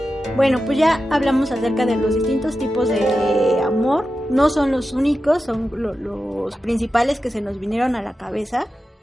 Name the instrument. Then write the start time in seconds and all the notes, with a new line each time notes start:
twelve-string acoustic guitar
Already playing: G3 D4 G4 A#4
0.24 A2
0.56 E4
0.89 C#4
1.23 E4
1.56 A3
1.90 A4
2.24 E4
2.60 A4
2.89 D3
2.96 A3
3.01 C4
3.06 F#4
3.11 A4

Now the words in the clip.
Bueno, pues ya hablamos acerca de los distintos tipos de amor. No son los únicos, son los principales que se nos vinieron a la cabeza.